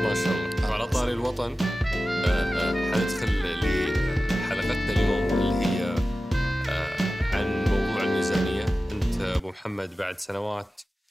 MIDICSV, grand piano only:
0, 0, Header, 1, 2, 480
1, 0, Start_track
1, 0, Tempo, 674157
1, 1616, Time_signature, 4, 2, 24, 8
1, 6690, End_track
2, 0, Start_track
2, 0, Title_t, "Grand piano"
2, 0, Program_c, 0, 0
2, 0, Note_on_c, 0, 55, 76
2, 0, Note_on_c, 0, 60, 71
2, 0, Note_on_c, 0, 65, 70
2, 0, Note_on_c, 0, 69, 85
2, 742, Note_off_c, 0, 55, 0
2, 744, Note_off_c, 0, 60, 0
2, 747, Note_off_c, 0, 65, 0
2, 749, Note_off_c, 0, 69, 0
2, 1363, Note_on_c, 0, 55, 63
2, 1369, Note_on_c, 0, 60, 61
2, 1373, Note_on_c, 0, 65, 64
2, 1380, Note_on_c, 0, 69, 71
2, 1580, Note_off_c, 0, 55, 0
2, 1583, Note_off_c, 0, 60, 0
2, 1585, Note_off_c, 0, 65, 0
2, 1588, Note_off_c, 0, 69, 0
2, 1608, Note_on_c, 0, 55, 71
2, 1611, Note_on_c, 0, 60, 65
2, 1617, Note_on_c, 0, 65, 65
2, 1623, Note_on_c, 0, 69, 77
2, 1822, Note_off_c, 0, 55, 0
2, 1824, Note_off_c, 0, 60, 0
2, 1827, Note_off_c, 0, 65, 0
2, 1830, Note_off_c, 0, 69, 0
2, 1848, Note_on_c, 0, 55, 74
2, 1853, Note_on_c, 0, 60, 70
2, 1858, Note_on_c, 0, 65, 69
2, 1863, Note_on_c, 0, 69, 88
2, 2568, Note_on_c, 0, 52, 80
2, 2572, Note_off_c, 0, 55, 0
2, 2572, Note_on_c, 0, 57, 72
2, 2574, Note_off_c, 0, 60, 0
2, 2577, Note_off_c, 0, 65, 0
2, 2577, Note_on_c, 0, 62, 74
2, 2579, Note_off_c, 0, 69, 0
2, 2582, Note_on_c, 0, 66, 88
2, 3199, Note_off_c, 0, 52, 0
2, 3201, Note_off_c, 0, 57, 0
2, 3204, Note_off_c, 0, 62, 0
2, 3206, Note_off_c, 0, 66, 0
2, 3285, Note_on_c, 0, 52, 70
2, 3294, Note_on_c, 0, 57, 62
2, 3298, Note_on_c, 0, 62, 61
2, 3303, Note_on_c, 0, 64, 79
2, 3501, Note_off_c, 0, 52, 0
2, 3505, Note_off_c, 0, 57, 0
2, 3507, Note_off_c, 0, 62, 0
2, 3510, Note_off_c, 0, 64, 0
2, 3527, Note_on_c, 0, 55, 89
2, 3531, Note_on_c, 0, 60, 76
2, 3535, Note_on_c, 0, 65, 83
2, 3539, Note_on_c, 0, 69, 95
2, 3742, Note_off_c, 0, 55, 0
2, 3744, Note_off_c, 0, 60, 0
2, 3746, Note_off_c, 0, 65, 0
2, 3748, Note_off_c, 0, 69, 0
2, 3770, Note_on_c, 0, 55, 95
2, 3773, Note_on_c, 0, 60, 83
2, 3779, Note_on_c, 0, 65, 85
2, 3783, Note_on_c, 0, 58, 104
2, 4584, Note_off_c, 0, 55, 0
2, 4586, Note_off_c, 0, 60, 0
2, 4589, Note_off_c, 0, 65, 0
2, 4591, Note_off_c, 0, 58, 0
2, 5209, Note_on_c, 0, 55, 67
2, 5213, Note_on_c, 0, 60, 64
2, 5218, Note_on_c, 0, 65, 64
2, 5223, Note_on_c, 0, 69, 78
2, 5423, Note_off_c, 0, 55, 0
2, 5425, Note_off_c, 0, 60, 0
2, 5428, Note_off_c, 0, 65, 0
2, 5430, Note_off_c, 0, 69, 0
2, 5446, Note_on_c, 0, 55, 75
2, 5450, Note_on_c, 0, 60, 68
2, 5456, Note_on_c, 0, 65, 65
2, 5462, Note_on_c, 0, 69, 83
2, 5662, Note_off_c, 0, 55, 0
2, 5664, Note_off_c, 0, 60, 0
2, 5667, Note_off_c, 0, 65, 0
2, 5669, Note_off_c, 0, 69, 0
2, 5686, Note_on_c, 0, 55, 81
2, 5690, Note_on_c, 0, 60, 75
2, 5697, Note_on_c, 0, 65, 73
2, 5702, Note_on_c, 0, 69, 88
2, 6502, Note_off_c, 0, 55, 0
2, 6504, Note_off_c, 0, 60, 0
2, 6508, Note_off_c, 0, 65, 0
2, 6510, Note_off_c, 0, 69, 0
2, 6690, End_track
0, 0, End_of_file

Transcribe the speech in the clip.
ما شاء الله. آه، وعلى. طاري الوطن آه، آه، حندخل لحلقتنا اليوم اللي هي آه، عن موضوع الميزانية. أنت أبو محمد بعد سنوات